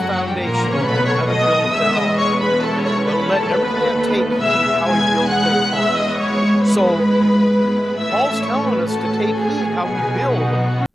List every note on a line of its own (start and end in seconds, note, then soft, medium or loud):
0.00 0.28 F#1 medium
0.00 0.28 F#2 medium
0.00 0.28 F#3 medium
0.00 0.28 F#4 medium
0.00 0.28 F#5 medium
0.26 0.39 G2 medium
0.26 0.33 G3 medium
0.26 0.38 G4 medium
0.26 0.40 G5 medium
0.37 0.72 A#1 medium
0.37 0.73 A#2 medium
0.37 0.73 A#3 medium
0.37 0.71 A#4 medium
0.37 0.72 A#5 medium
0.73 0.84 C#3 medium
0.73 0.85 C#4 medium
0.73 0.84 C#5 medium
0.73 0.84 C#6 medium
0.84 1.69 B1 medium
0.84 1.70 B2 medium
0.84 0.95 A3 medium
0.84 0.95 A4 medium
0.84 1.06 B4 medium
0.84 1.07 B5 loud
0.96 1.07 B3 medium
0.96 1.07 B4 medium
1.07 1.18 A3 medium
1.07 1.18 A4 medium
1.07 1.15 C#5 medium
1.07 1.29 C#6 medium
1.18 1.29 B3 medium
1.18 1.29 B4 medium
1.29 1.40 A3 soft
1.29 1.40 A4 medium
1.29 1.73 D#5 medium
1.29 1.73 D#6 loud
1.42 1.52 B3 medium
1.42 1.52 B4 medium
1.52 1.63 A3 medium
1.52 1.63 A4 medium
1.63 1.74 B3 medium
1.63 1.74 B4 medium
1.72 3.52 E1 medium
1.72 3.52 E2 medium
1.72 1.84 G#3 medium
1.72 1.84 G#4 medium
1.72 1.95 E5 medium
1.72 1.95 E6 loud
1.86 1.96 B3 soft
1.86 1.96 B4 soft
1.95 2.07 G#3 soft
1.95 2.07 G#4 medium
1.95 2.18 D#5 medium
1.95 2.03 D#6 medium
2.08 2.18 B3 medium
2.08 2.18 B4 medium
2.16 2.29 G#3 medium
2.16 2.29 G#4 medium
2.16 2.27 C#5 medium
2.16 2.39 C#6 loud
2.30 2.41 B3 medium
2.30 2.41 B4 soft
2.40 2.52 G#3 medium
2.40 2.52 G#4 medium
2.40 2.63 B4 medium
2.40 2.62 B5 medium
2.53 2.63 B3 medium
2.53 2.63 B4 soft
2.63 2.74 E4 medium
2.63 2.85 A4 medium
2.63 2.74 A4 medium
2.63 2.85 A5 medium
2.76 2.86 C#4 medium
2.76 2.86 C#5 medium
2.85 2.97 E4 medium
2.85 2.97 A4 medium
2.85 2.94 C#5 medium
2.85 3.07 C#6 medium
2.97 3.08 C#4 medium
2.97 3.08 C#5 medium
3.07 3.18 E4 medium
3.07 3.18 A4 soft
3.07 3.15 B4 medium
3.07 3.29 B5 medium
3.19 3.30 C#4 medium
3.19 3.30 C#5 medium
3.30 3.41 E4 medium
3.30 3.52 A4 medium
3.30 3.41 A4 medium
3.30 3.52 A5 medium
3.41 3.52 C#4 medium
3.41 3.52 C#5 medium
3.51 4.40 D#2 medium
3.51 4.41 D#2 medium
3.51 3.62 A3 medium
3.51 3.62 A4 medium
3.51 4.19 B4 medium
3.51 4.18 B5 medium
3.64 3.74 B3 soft
3.64 3.74 B4 medium
3.75 3.85 A3 medium
3.75 3.85 A4 medium
3.85 3.96 B3 medium
3.85 3.97 B4 medium
3.97 4.07 A3 medium
3.97 4.07 A4 medium
4.08 4.18 B3 soft
4.08 4.18 B4 soft
4.18 4.29 A3 medium
4.18 4.30 A4 medium
4.29 4.40 B3 soft
4.29 4.40 B4 medium
4.40 6.15 E1 medium
4.40 6.15 E2 medium
4.40 4.51 G#3 medium
4.40 4.51 G#4 medium
4.40 4.82 E5 medium
4.40 4.82 E6 loud
4.52 4.63 B3 medium
4.52 4.63 B4 medium
4.63 4.74 G#3 medium
4.63 4.74 G#4 medium
4.74 4.85 B3 medium
4.74 4.85 B4 medium
4.85 4.95 G#3 medium
4.85 4.96 G#4 medium
4.85 5.29 G#5 medium
4.85 5.29 G#6 medium
4.96 5.07 B3 medium
4.96 5.07 B4 soft
5.07 5.18 G#3 medium
5.07 5.18 G#4 medium
5.18 5.29 B3 soft
5.18 5.29 B4 medium
5.28 5.40 G#3 medium
5.28 5.40 G#4 medium
5.28 5.75 F#5 medium
5.28 5.73 F#6 loud
5.40 5.52 B3 soft
5.40 5.52 B4 soft
5.52 5.63 G#3 medium
5.52 5.63 G#4 medium
5.62 5.74 B3 medium
5.62 5.74 B4 medium
5.74 5.85 G#3 medium
5.74 5.85 G#4 medium
5.74 5.96 E5 medium
5.74 5.97 E6 medium
5.85 5.97 B3 soft
5.85 5.97 B4 soft
5.96 6.08 G#3 medium
5.96 6.08 G#4 soft
5.96 6.19 D#5 medium
5.96 6.19 D#6 medium
6.08 6.19 B3 soft
6.08 6.19 B4 soft
6.18 7.94 G#1 medium
6.18 7.94 G#2 medium
6.18 6.29 G#3 medium
6.18 6.29 E4 medium
6.18 6.63 C#5 medium
6.18 6.63 C#6 medium
6.30 6.41 B3 soft
6.30 6.41 G#4 soft
6.42 6.53 G#3 soft
6.42 6.53 E4 medium
6.52 6.64 B3 medium
6.52 6.64 G#4 soft
6.63 6.74 G#3 soft
6.63 6.74 E4 soft
6.63 7.98 B4 medium
6.63 7.95 B5 medium
6.75 6.86 B3 medium
6.75 6.86 G#4 soft
6.86 6.97 G#3 medium
6.86 6.97 E4 soft
6.97 7.08 B3 soft
6.97 7.08 G#4 soft
7.09 7.19 G#3 soft
7.09 7.19 E4 medium
7.20 7.31 B3 soft
7.20 7.31 G#4 soft
7.31 7.42 G#3 soft
7.31 7.42 E4 soft
7.42 7.53 B3 soft
7.42 7.53 G#4 soft
7.53 7.64 G#3 medium
7.53 7.64 E4 soft
7.65 7.76 B3 soft
7.65 7.76 G#4 soft
7.76 7.87 G#3 medium
7.76 7.87 E4 soft
7.87 7.99 B3 soft
7.87 7.98 G#4 soft
7.98 9.83 A1 medium
7.98 9.83 A2 medium
7.98 8.09 A3 soft
7.98 8.09 E4 soft
7.98 8.43 E5 medium
7.98 8.42 E6 medium
8.10 8.21 C#4 soft
8.10 8.21 A4 soft
8.21 8.32 A3 soft
8.21 8.32 E4 soft
8.32 8.43 C#4 soft
8.32 8.43 A4 soft
8.42 8.54 A3 soft
8.42 8.54 E4 soft
8.42 8.66 C#5 medium
8.42 8.66 C#6 medium
8.55 8.66 C#4 soft
8.55 8.66 A4 soft
8.65 8.77 A3 soft
8.65 8.77 E4 soft
8.65 8.88 B4 medium
8.65 8.73 B5 medium
8.76 8.88 C#4 soft
8.76 8.89 A4 soft
8.88 8.99 A3 soft
8.88 8.99 F#4 soft
8.88 9.35 A4 medium
8.88 9.35 A5 medium
8.99 9.12 C#4 soft
8.99 9.12 A4 soft
9.11 9.23 A3 soft
9.11 9.23 F#4 soft
9.23 9.35 C#4 soft
9.23 9.35 A4 soft
9.34 9.46 A3 soft
9.34 9.46 F#4 soft
9.34 9.84 G#4 medium
9.34 9.80 G#5 medium
9.47 9.59 C#4 soft
9.47 9.59 A4 soft
9.60 9.71 A3 soft
9.60 9.71 F#4 soft
9.72 9.84 C#4 soft
9.72 9.84 A4 soft
9.81 10.86 B1 medium
9.81 10.86 B2 medium
9.81 9.94 B3 soft
9.81 9.94 F#4 soft
9.81 10.29 G#5 medium
9.85 10.31 G#4 medium
9.95 10.07 D#4 soft
9.95 10.07 B4 soft
10.07 10.19 B3 soft
10.07 10.19 F#4 soft
10.19 10.30 D#4 soft
10.19 10.31 B4 soft
10.31 10.53 D#4 soft
10.31 10.86 F#4 soft
10.31 10.86 F#5 medium
10.56 10.79 B3 medium
10.79 10.86 C#4 medium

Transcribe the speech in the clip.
foundation and another buildeth thereon but let every man take heed how he buildeth thereupon so Paul's telling us to take heed how we build